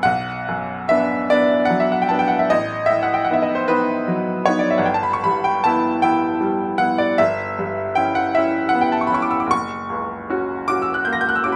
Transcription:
0.03 B1 F#5
0.48 F#2
0.89 B3 D4 E5
1.30 B3 D4 D5
1.65 F#5
1.70 F#3
1.80 E5
1.92 F#5
2.02 G5
2.09 B3 D4 A5
2.19 G5
2.28 F#5
2.39 E5
2.50 A1 D#5
2.86 E5
2.90 A2
3.03 F#5
3.14 G5
3.25 F#5
3.31 B3 D#4 E5
3.42 D#5
3.55 C5
3.68 B3 D#4 B4
4.08 F#3
4.46 B3 D#4 C#5
4.59 D5
4.71 E5
4.78 G1 F#5
4.86 G5
4.94 A5
5.03 B5
5.13 C#6
5.24 G2 B5
5.44 G5
5.64 B3 E4 A5
6.02 B3 E4 G5
6.41 G3
6.78 B3 E4 F#5
6.98 D5
7.18 G1 E5
7.59 G2
7.95 C#4 E4 G5
8.15 F#5
8.35 C#4 E4 E5
8.69 F#5
8.75 B3
8.81 G5
8.92 A5
9.01 C#6
9.07 B5
9.12 C#4 E4 C#6
9.22 D6
9.31 E6
9.40 D6
9.47 F#1
9.51 C#6
9.90 C#2
10.30 C#4 F#4
10.68 C#4 F#4 D6
10.82 E6
10.94 F#6
11.05 A#3 G6
11.13 A#6
11.21 G6
11.29 F#6
11.35 E6
11.44 C#4 F#4 D6

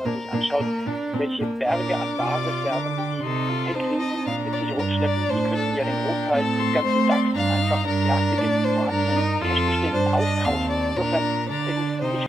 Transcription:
0.05 A#2 A#3 D4 A#4
0.32 A#2 A#3 D4
0.59 A#2 A#3 D4
0.86 A#2 D4
1.13 A#2 C4 D4
1.40 A#2 A#3 D4
1.67 A#2 D4 A#4 D6
2.19 C3 F4 D5
2.46 F4
2.71 D3 D4 A#4
2.98 G4
3.22 C3 D#4 A4 C6
3.49 F4
3.75 C4 D#4 C5 A5
4.00 D#5
4.26 A#2 D4 F5 A#5
4.53 D5
4.78 G2 D4 A#4 A#5
5.04 D5
5.30 A2 C5 A5
5.55 A4
5.81 A#2 D4 A#4 G5
6.33 A2 C4 A4 A5
6.59 C6
6.84 A3 C4 C5
7.10 D5
7.36 G2 D4 F5 A#5
7.61 D#4
7.87 G2 D4 A#4
8.38 A2 D5 A5
8.64 C5
8.90 G2 D4 A#4 A#5
9.16 D#4
9.42 F2 F4 A4 C6
9.67 A5
9.93 G2 D4 C5
10.19 D#5
10.45 D#2 C4 F5 A5
10.70 D5
10.97 A#2 D4 A#4 A#5
11.49 D3 D4 D5 A#5
11.76 A5
12.01 C3 D#4 C5 G5

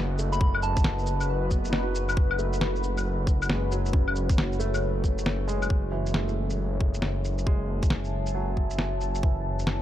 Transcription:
Already playing: F#1 B3 C#4 F#4 B4 D#5 F#5
0.18 A3, cabasa, shaker
0.32 B5, shaker
0.41 kick
0.55 claves
0.63 A5, cabasa
0.77 kick, shaker
0.84 snare
0.98 shaker
1.06 cabasa
1.20 claves, shaker
1.51 B3, kick, cabasa
1.65 shaker
1.70 D#4, snare
1.83 F#4
1.95 cabasa, shaker
2.09 claves, shaker
2.17 C#5, kick
2.31 claves
2.39 A3, cabasa
2.53 shaker
2.61 snare
2.75 shaker
2.83 cabasa
2.97 claves, shaker
3.27 kick, cabasa
3.42 claves, shaker
3.49 G#3, snare
3.71 F#3, cabasa, shaker
3.86 shaker
3.93 C#3, kick
4.08 claves
4.16 cabasa
4.29 kick, shaker
4.38 snare
4.52 shaker
4.59 A3, cabasa, shaker
4.74 claves, shaker
5.04 kick, cabasa
5.18 shaker
5.26 snare
5.48 G#3, cabasa, shaker
5.62 claves, shaker
5.70 F#1, kick
5.84 E5 A5
5.92 E3 G#5
6.06 shaker
6.11 G#3, snare
6.24 A3, shaker
6.50 shaker
6.81 kick
6.94 shaker
7.02 snare
7.25 shaker
7.38 shaker
7.46 G#3, kick
7.83 kick, shaker
7.90 snare
8.04 shaker
8.26 shaker
8.35 F#3
8.57 kick
8.70 shaker
8.79 snare
9.01 shaker
9.15 shaker
9.23 E3, kick
9.59 shaker
9.67 snare

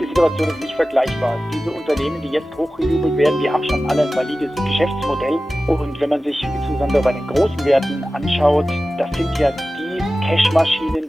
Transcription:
Already playing: C4 D4 G4 B4
0.15 G2 C4 C5
0.39 D5
0.43 E5
0.50 D5
0.61 G4 E5
1.05 A1 A3 E4 G4
1.52 E4 A4
1.89 D5
1.96 E2 A3 C#5
2.40 E4
2.82 D2 D3 F#4
3.25 A3 C5
3.69 D2 C4 D5
3.89 E5
4.12 A3 F#5
4.57 G1 G3 G4 B4
5.02 D4 C5
5.49 B1 G4 D5
5.96 D4
6.41 C2 C3 G4
6.88 G3 D5
6.95 E5
7.03 D5
7.34 E2 E4 E5
7.59 F5
7.78 G3
7.82 G5
8.22 F2 F3 F4
8.68 C4 D5
9.12 C2 A4 E5
9.35 F5
9.56 C4 G5
9.99 G2 G3 A4
10.44 D4 B4
10.51 A4
10.59 B4
10.87 D2 G4

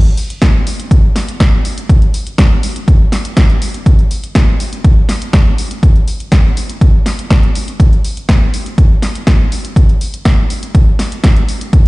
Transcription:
0.06 closed hi-hat
0.17 open hi-hat
0.30 closed hi-hat
0.42 kick, snare, closed hi-hat
0.67 open hi-hat
0.80 closed hi-hat
0.91 kick, closed hi-hat
1.16 snare, open hi-hat
1.28 closed hi-hat
1.40 kick, snare, closed hi-hat
1.65 open hi-hat
1.78 closed hi-hat
1.89 kick, closed hi-hat
2.02 closed hi-hat
2.14 open hi-hat
2.27 closed hi-hat
2.38 kick, snare, closed hi-hat
2.63 open hi-hat
2.76 closed hi-hat
2.88 kick, closed hi-hat
3.12 snare, open hi-hat
3.25 closed hi-hat
3.37 kick, snare, closed hi-hat
3.50 closed hi-hat
3.62 open hi-hat
3.74 closed hi-hat
3.86 kick, closed hi-hat
3.99 closed hi-hat
4.11 open hi-hat
4.24 closed hi-hat
4.35 kick, snare, closed hi-hat
4.60 open hi-hat
4.73 closed hi-hat
4.85 kick, closed hi-hat
5.09 snare, open hi-hat
5.22 closed hi-hat
5.33 kick, snare, closed hi-hat
5.58 open hi-hat
5.71 closed hi-hat
5.83 kick, closed hi-hat
5.96 closed hi-hat
6.08 open hi-hat
6.20 closed hi-hat
6.32 kick, snare, closed hi-hat
6.57 open hi-hat
6.69 closed hi-hat
6.81 kick, closed hi-hat
7.06 snare, open hi-hat
7.19 closed hi-hat
7.30 kick, snare, closed hi-hat
7.43 closed hi-hat
7.55 open hi-hat
7.68 closed hi-hat
7.80 kick, closed hi-hat
7.93 closed hi-hat
8.04 open hi-hat
8.17 closed hi-hat
8.29 kick, snare, closed hi-hat
8.54 open hi-hat
8.66 closed hi-hat
8.78 kick, closed hi-hat
9.02 snare, open hi-hat
9.15 closed hi-hat
9.27 kick, snare, closed hi-hat
9.52 open hi-hat
9.65 closed hi-hat
9.76 kick, closed hi-hat
9.89 closed hi-hat
10.01 open hi-hat
10.14 closed hi-hat
10.25 kick, snare, closed hi-hat
10.50 open hi-hat
10.63 closed hi-hat
10.75 kick, closed hi-hat
10.99 snare, open hi-hat
11.12 closed hi-hat
11.24 kick, snare, closed hi-hat
11.37 closed hi-hat
11.49 open hi-hat
11.61 closed hi-hat
11.73 kick, closed hi-hat

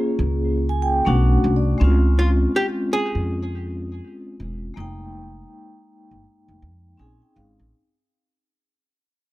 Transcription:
Already playing: A#3 C#4 F4 G#4
0.19 C#2
0.69 G#5
0.82 G5
1.05 B1 A3 C#4 D4 F#4 F#5
1.44 C2
1.56 D5
1.78 C#2 G#3 C4
1.82 C#4 F4
2.19 F4
2.56 G4
2.93 G#4
3.15 F2
4.40 E1
4.74 F1 G#3 A#3
4.78 D#4 G5
6.11 G1
6.48 F1
6.62 F2
6.97 A#1 C4 C#4 D#4 G#4 G#5
7.22 G5
7.36 G#1 F5
7.59 A1

